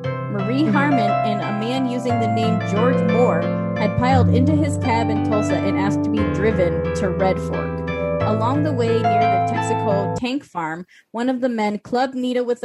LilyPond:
\new Staff \with { instrumentName = "Harp" } { \time 3/4 \key c \major \tempo 4 = 88 << { c''8 e''8 d''16 f''16 e''8 g''4 | f''8 e''16 d''16 b'16 c''16 d''8 c''8 d''8~ | d''4 g''8. e''16 d''4 | c''2~ c''8 d''8 |
e''4~ e''16 f''16 g''8 a''4 | } \\ { <c c' g'>8 g8 <c' e'>8 c'8 <c' e'>8 g8 | a,8 f8 <c' f'>8 a8 <c' f'>8 f8 | g,8 d8 <d' g'>8 b8 <d' g'>8 d8 | e,8 e8 <e' g'>8 c'8 <e' g'>8 e8 |
a,8 e8 <e' a'>8 c'8 <e' a'>8 e8 | } >> }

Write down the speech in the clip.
Marie Mhm. Harmon, and a man using the name George Moore had piled into his cab in Tulsa and asked to be driven to Red Fork. Along the way near the Texaco tank farm, one of the men clubbed Nida with